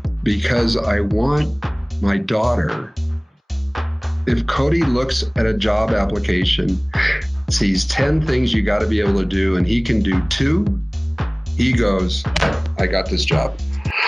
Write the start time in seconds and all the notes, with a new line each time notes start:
0.05 kick
0.31 D#2, open hi-hat
0.58 kick, clap
0.84 D#2, open hi-hat
1.11 kick
1.37 C#2, open hi-hat
1.64 D#2, kick, clap
1.90 D#2, open hi-hat
2.43 D#2, open hi-hat
2.70 clap
2.97 D#2, open hi-hat
3.50 C#2, open hi-hat
3.76 D#2, clap
4.03 D#2, clap, open hi-hat
4.30 kick
4.56 C#2, open hi-hat
4.83 kick, clap
5.09 C#2, open hi-hat
5.36 kick
5.62 B1, open hi-hat
5.76 open hi-hat
5.89 C#2, kick, clap
6.15 C#2, open hi-hat
6.42 kick
6.68 C#2, open hi-hat
6.95 kick, clap
7.21 C#2, open hi-hat
7.48 kick
7.75 B1, open hi-hat
7.89 open hi-hat
8.01 C#2, kick, clap
8.28 C#2, clap, open hi-hat
8.54 kick
8.81 D#2, open hi-hat
9.07 kick, clap
9.34 D#2, open hi-hat
9.61 kick
9.87 C#2, open hi-hat
10.01 open hi-hat
10.13 D#2, kick, clap
10.40 D#2, open hi-hat
10.67 kick
10.93 D#2, open hi-hat
11.20 kick, clap
11.46 D#2, open hi-hat
11.73 kick
11.99 C#2, open hi-hat
12.13 open hi-hat
12.26 D#2, kick, clap
12.52 D#2, clap, open hi-hat
12.79 kick, ride, shaker
13.06 C#2, open hi-hat, shaker
13.20 shaker
13.32 kick, clap, ride, shaker
13.59 C#2, open hi-hat, shaker
13.73 shaker
13.85 kick, ride, shaker